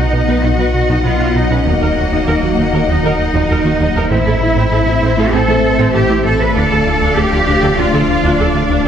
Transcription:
Already playing: sub bass B1, french horn section F#3 D#4, ambient pad F#3 B3 D#4 D#5, cello section D#4, violin section D#5 F#5
0.13 double bass section B1, analog synth bass B2, synth arpeggio sound B3, viola section D#4
0.28 double bass section B1, analog synth bass B3, synth arpeggio sound F#4, viola section B4
0.43 double bass section B1, analog synth bass B2, synth arpeggio sound B3, viola section D#4, cello section F#4
0.59 double bass section B1, analog synth bass B3, synth arpeggio sound F#4, viola section B4
0.74 analog synth bass B2
0.89 double bass section B1, analog synth bass B2, synth arpeggio sound B3, viola section D#4
1.05 double bass section B1, analog synth bass B2, synth arpeggio sound D#4, cello section F4, viola section B4
1.20 double bass section B1, analog synth bass B3, viola section F#4, synth arpeggio sound F#4
1.35 double bass section B1, analog synth bass B2, synth arpeggio sound B3, cello section D#4, viola section D#4
1.50 double bass section B1, analog synth bass B2, cello section C#4, synth arpeggio sound D#4, viola section B4
1.65 sub bass D#1, analog synth bass D#2, double bass section D#2, synth arpeggio sound D#3, ambient pad A#3, cello section A#3, viola section D#4
1.81 double bass section D#2, analog synth bass D#2, synth arpeggio sound D#4, viola section A#4
1.96 double bass section D#2, analog synth bass D#2, synth arpeggio sound D#4, viola section F#4
2.12 analog synth bass D#2, double bass section D#2, synth arpeggio sound D#3, viola section D#4
2.27 double bass section D#2, analog synth bass D#2, synth arpeggio sound D#4, viola section A#4
2.42 analog synth bass D#2, double bass section D#2, synth arpeggio sound F#3, viola section F#4
2.57 double bass section D#2, analog synth bass D#2, synth arpeggio sound D#3, viola section D#4
2.73 double bass section D#2, analog synth bass D#3, synth arpeggio sound A#3, viola section A#4
2.88 analog synth bass D#2, double bass section D#2, synth arpeggio sound D#3, cello section D#4, viola section D#4
3.03 double bass section D#2, analog synth bass D#3, synth arpeggio sound A#3, viola section A#4
3.19 analog synth bass D#2
3.34 analog synth bass D#2, double bass section D#2, synth arpeggio sound D#3, viola section D#4
3.49 analog synth bass D#2, double bass section D#2, synth arpeggio sound F#3, viola section A#4
3.65 double bass section D#2, analog synth bass D#3, synth arpeggio sound A#3, viola section F#4
3.80 analog synth bass D#2, double bass section D#2, synth arpeggio sound D#3, viola section D#4
3.95 analog synth bass D#2, double bass section D#2, synth arpeggio sound F#3, viola section A#4
4.10 sub bass A1, double bass section A1, analog synth bass A2, french horn section E3 C4, synth arpeggio sound A3, ambient pad A3 C4 E4 E5, viola section C4, cello section E4, violin section C5 E5
4.26 double bass section A1, analog synth bass A2, synth arpeggio sound A4, viola section A4
4.41 double bass section A1, analog synth bass A2, viola section E4, synth arpeggio sound A4
4.56 double bass section A1, analog synth bass A2, synth arpeggio sound A3, viola section C4
4.72 double bass section A1, analog synth bass A2, synth arpeggio sound A4, viola section A4
4.87 double bass section A1, analog synth bass A2, synth arpeggio sound C4, viola section E4
5.02 double bass section A1, analog synth bass A2, synth arpeggio sound A3, viola section C4
5.18 double bass section A1, analog synth bass A3, synth arpeggio sound E4, viola section A4
5.33 double bass section A1, analog synth bass A2, synth arpeggio sound A3, viola section C4, cello section A4
5.48 double bass section A1, analog synth bass A3, synth arpeggio sound E4, viola section A4
5.64 analog synth bass A2
5.79 double bass section A1, analog synth bass A2, synth arpeggio sound A3, viola section C4
5.94 double bass section A1, analog synth bass A2, synth arpeggio sound C4, cello section G4, viola section A4
6.10 double bass section A1, analog synth bass A3, synth arpeggio sound E4, viola section E4
6.25 double bass section A1, analog synth bass A2, synth arpeggio sound A3, viola section C4, cello section A4
6.40 double bass section A1, analog synth bass A2, synth arpeggio sound C4, viola section A4, cello section B4
6.55 sub bass D1, analog synth bass D2, double bass section D2, synth arpeggio sound D3, french horn section F3 D4, viola section D4, ambient pad D4 F4 D5, cello section A4, violin section D5 F5
6.71 analog synth bass D2, double bass section D2, synth arpeggio sound D4, viola section A4
6.86 analog synth bass D2, double bass section D2, synth arpeggio sound D4, viola section F4
7.01 analog synth bass D2, double bass section D2, synth arpeggio sound D3, viola section D4
7.16 analog synth bass D2, double bass section D2, synth arpeggio sound D4, cello section G4, viola section A4
7.32 analog synth bass D2, double bass section D2, synth arpeggio sound F3, viola section F4
7.47 analog synth bass D2, double bass section D2, synth arpeggio sound D3, viola section D4
7.63 double bass section D2, analog synth bass D3, synth arpeggio sound A3, viola section A4
7.78 analog synth bass D2, double bass section D2, synth arpeggio sound D3, viola section D4, cello section F4
7.93 double bass section D2, analog synth bass D3, synth arpeggio sound A3, viola section A4
8.08 analog synth bass D2
8.24 analog synth bass D2, double bass section D2, synth arpeggio sound D3, viola section D4
8.39 analog synth bass D2, double bass section D2, synth arpeggio sound F3, cello section D4, viola section A4
8.55 double bass section D2, analog synth bass D3, synth arpeggio sound A3, viola section F4
8.70 analog synth bass D2, double bass section D2, synth arpeggio sound D3, viola section D4

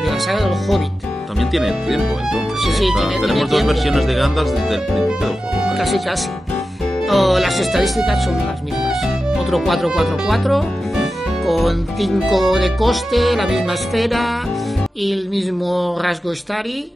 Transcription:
Already playing: violin B4
0.06 upright bass A2, steel-string acoustic guitar D3 F#3 A3 C#4 F#4, violin C#5
0.39 upright bass G2, steel-string acoustic guitar D3 F#3 B3 D4 G4
0.59 steel-string acoustic guitar B3 D4 G4
0.71 upright bass F#2, steel-string acoustic guitar D3 F#3 B3 D4 G4
1.03 upright bass E2, steel-string acoustic guitar D3 F#3 B3 D4 G4
1.35 upright bass D2, steel-string acoustic guitar D3 F#3 B3 D4 G4
1.56 violin D#5
1.67 upright bass C2, steel-string acoustic guitar C3 E3 A3 E4 A4, violin E5
1.86 steel-string acoustic guitar A3 E4 A4, violin F#5
1.98 upright bass B1, steel-string acoustic guitar C3 E3 A3 E4 A4, violin G5
2.20 violin G#5
2.31 upright bass A1, steel-string acoustic guitar C3 E3 A3 E4 A4, violin A5
2.52 violin D6
2.63 upright bass G1, steel-string acoustic guitar C3 E3 A3 E4 A4, violin C#6
2.84 violin B5
2.95 upright bass A1, steel-string acoustic guitar E3 G3 C4 E4 A4, violin C6
3.16 steel-string acoustic guitar C4 E4 A4
3.27 upright bass A#1, steel-string acoustic guitar E3 G3 C4 E4 A4, violin A5
3.48 violin F#5
3.60 upright bass B1, steel-string acoustic guitar E3 G3 C4 E4 A4, violin G5
3.79 violin F#5
3.92 upright bass C2, steel-string acoustic guitar E3 G3 C4 E4 A4, violin E5
4.13 violin D5
4.23 upright bass D2, steel-string acoustic guitar D3 A3 C4 F#4 A4, violin C5
4.44 steel-string acoustic guitar C4 F#4 A4, violin D5
4.56 upright bass E2, steel-string acoustic guitar D3 A3 C4 F#4 A4, violin E5
4.77 violin C#5
4.88 upright bass F#2, steel-string acoustic guitar D3 A3 C4 F#4 A4, violin D5
5.09 violin C5
5.20 upright bass A2, steel-string acoustic guitar D3 A3 C4 F#4 A4, violin E5
5.40 violin F#5
5.52 upright bass G2, steel-string acoustic guitar D3 F#3 B3 D4 G4
5.71 steel-string acoustic guitar B3 D4 G4
5.84 upright bass F#2, steel-string acoustic guitar D3 F#3 B3 D4 G4
6.15 upright bass E2, steel-string acoustic guitar D3 F#3 B3 D4 G4
6.47 upright bass F#2, steel-string acoustic guitar D3 F#3 B3 D4 G4
6.80 upright bass D2, steel-string acoustic guitar D3 F3 C4 D4 A4
7.00 steel-string acoustic guitar C4 D4 A4, violin A4
7.11 upright bass C2, steel-string acoustic guitar D3 F3 C4 D4 A4, violin C5
7.31 violin E5
7.42 upright bass B1, steel-string acoustic guitar D3 F3 C4 D4 A4, violin F5
7.64 violin E5
7.75 upright bass A1, steel-string acoustic guitar D3 F3 C4 D4 A4, violin G5
7.95 violin F#5
8.06 upright bass C2, steel-string acoustic guitar C3 G3 B3 E4 G4
8.26 steel-string acoustic guitar B3 E4 G4
8.38 upright bass E2, steel-string acoustic guitar C3 G3 B3 E4 G4
8.70 upright bass B1, steel-string acoustic guitar C3 G3 B3 E4 G4, violin G5
8.90 violin F#5
9.02 upright bass C2, steel-string acoustic guitar C3 G3 B3 E4 G4, violin E5
9.23 violin D5
9.33 upright bass D2, steel-string acoustic guitar D3 G3 C4 D4 G4, violin C5
9.53 steel-string acoustic guitar C4 D4 G4, violin E4
9.65 upright bass E2, steel-string acoustic guitar D3 G3 C4 D4 G4, violin G4
9.85 violin C5
9.97 upright bass F#2, steel-string acoustic guitar D3 G3 C4 D4 G4, violin B4
10.18 violin G4
10.29 upright bass G2, steel-string acoustic guitar D3 G3 C4 D4 G4
10.61 upright bass F#2, steel-string acoustic guitar D3 F#3 A3 C#4 F#4
10.81 steel-string acoustic guitar A3 C#4 F#4
10.93 upright bass E2, steel-string acoustic guitar D3 F#3 A3 C#4 F#4, violin D5
11.14 violin B4
11.25 upright bass D2, steel-string acoustic guitar D3 F#3 A3 C#4 F#4, violin C#5
11.57 upright bass F#1, steel-string acoustic guitar D3 F#3 A3 C#4 F#4
11.88 upright bass G1, steel-string acoustic guitar G3 B3 E4 G4
12.08 steel-string acoustic guitar B3 E4 G4
12.20 upright bass A1, steel-string acoustic guitar G3 B3 E4 G4, violin E5
12.39 violin C#5
12.52 upright bass B1, steel-string acoustic guitar G3 B3 E4 G4, violin D5
12.84 upright bass D2, steel-string acoustic guitar G3 B3 E4 G4, violin B4
13.03 violin C#5
13.16 upright bass E2, steel-string acoustic guitar E3 B3 D4 G#4
13.35 steel-string acoustic guitar B3 D4 G#4, violin D5
13.48 upright bass G#2, steel-string acoustic guitar E3 B3 D4 G#4, violin E5
13.67 violin C#5
13.80 upright bass F#2, steel-string acoustic guitar E3 B3 D4 G#4
14.12 upright bass E2, steel-string acoustic guitar E3 B3 D4 G#4
14.44 upright bass A2, steel-string acoustic guitar C#3 E3 A3 C#4 G4
14.64 steel-string acoustic guitar A3 C#4 G4
14.76 upright bass G2, steel-string acoustic guitar C#3 E3 A3 C#4 G4

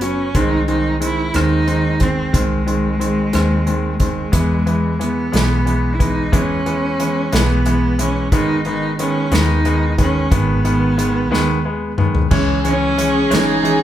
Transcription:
Already playing: fingered electric bass F#1
0.01 grand piano F#3 B3 C#4, cello C#4, closed hi-hat
0.35 fingered electric bass C2, grand piano D#3 G#3 C4, cello D#4, kick, closed hi-hat
0.68 grand piano D#3 G#3 C4, cello D#4, closed hi-hat
1.00 grand piano D#3 G#3 C4, cello E4, closed hi-hat
1.34 fingered electric bass D#2, grand piano D#3 G#3 C4, cello D#4, cross-stick, closed hi-hat
1.67 grand piano D#3 G#3 C4, closed hi-hat
2.00 grand piano D#3 G#3 C4, cello C4, kick, closed hi-hat
2.33 fingered electric bass C2, grand piano D#3 G#3 C4, cello G#3, kick, closed hi-hat
2.66 grand piano D#3 G#3 C4, closed hi-hat
2.99 grand piano D#3 G#3 C4, closed hi-hat
3.33 fingered electric bass D#2, grand piano D#3 G#3 C4, cross-stick, closed hi-hat
3.66 grand piano D#3 G#3 C4, closed hi-hat
3.99 grand piano D#3 G#3 C4, cello G#3, kick, closed hi-hat
4.32 fingered electric bass E2, grand piano E3 G#3 B3, kick, closed hi-hat
4.66 grand piano E3 G#3 B3, closed hi-hat
4.99 grand piano E3 G#3 B3, cello B3, closed hi-hat
5.32 fingered electric bass B1, grand piano E3 G#3 B3, snare, closed hi-hat
5.65 grand piano E3 G#3 B3, closed hi-hat
5.95 cello E4
5.99 grand piano E3 G#3 B3, cello D#4, kick, closed hi-hat
6.32 fingered electric bass E2, grand piano E3 G#3 B3, cello C#4, kick, closed hi-hat
6.66 grand piano E3 G#3 B3, closed hi-hat
6.99 grand piano E3 G#3 B3, closed hi-hat
7.32 fingered electric bass B1, grand piano E3 G#3 B3, cello B3, snare, closed hi-hat
7.66 grand piano E3 G#3 B3, closed hi-hat
7.99 grand piano E3 G#3 B3, cello C#4, closed hi-hat
8.32 fingered electric bass G#1, grand piano D#3 G#3 B3, cello D#4, kick, closed hi-hat
8.65 grand piano D#3 G#3 B3, cello D#4, closed hi-hat
8.99 grand piano D#3 G#3 B3, cello C#4, closed hi-hat
9.31 fingered electric bass D#2, grand piano D#3 G#3 B3, cello D#4, snare, closed hi-hat
9.65 grand piano D#3 G#3 B3, closed hi-hat
9.98 grand piano D#3 G#3 B3, cello C#4, kick, closed hi-hat
10.31 fingered electric bass G#1, grand piano D#3 G#3 B3, cello B3, kick, closed hi-hat
10.64 grand piano D#3 G#3 B3, closed hi-hat
10.97 grand piano D#3 G#3 B3, closed hi-hat
11.31 fingered electric bass D#2, grand piano D#3 G#3 B3, snare
11.65 grand piano G#3 B3
11.98 grand piano D#3 G#3 B3, mid tom
12.15 floor tom
12.31 fingered electric bass C#2, grand piano E3 G#3 C#4, violin section G#4, kick, crash
12.64 grand piano E3 G#3 C#4, cello C#4, closed hi-hat
12.98 grand piano E3 G#3 C#4, closed hi-hat
13.30 fingered electric bass G#1, grand piano E3 G#3 C#4, snare, closed hi-hat
13.34 cello D#4
13.63 grand piano E3 G#3 C#4, closed hi-hat

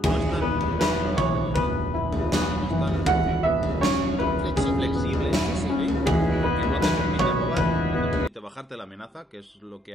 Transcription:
0.04 fingered electric bass E1, felt piano E3, grand piano G#4, kick, floor tom, crash
0.41 felt piano B3, grand piano B4
0.61 floor tom
0.79 felt piano E4, grand piano B4, snare
1.17 fingered electric bass B1, felt piano E3, grand piano C#5, kick, floor tom
1.54 fingered electric bass E1, felt piano B3, grand piano B4, kick, floor tom
1.94 felt piano E4
2.13 floor tom
2.32 felt piano B3, snare
2.69 fingered electric bass F#1, felt piano E3
2.88 floor tom
3.06 fingered electric bass E1, felt piano E3, grand piano F#5, kick, floor tom
3.43 felt piano B3, grand piano E5
3.63 floor tom
3.81 felt piano C#4, grand piano C#5, snare
4.19 fingered electric bass E1, felt piano E4, grand piano B4, floor tom
4.56 fingered electric bass E1, felt piano C#4, grand piano G#4, kick, floor tom
4.95 felt piano B3
5.13 floor tom
5.32 felt piano E4, snare
5.69 felt piano C#4
5.88 floor tom
6.06 fingered electric bass E1, tonewheel organ E3 F#3 G#3 B3 F#4, felt piano E3, grand piano G#4, kick, floor tom
6.43 felt piano B3, grand piano B4
6.63 floor tom
6.81 felt piano E3, grand piano B4, snare
7.19 fingered electric bass B1, felt piano B3, grand piano C#5, kick, floor tom
7.56 fingered electric bass E1, felt piano E3, grand piano B4, kick, floor tom
7.95 felt piano B3
8.13 floor tom

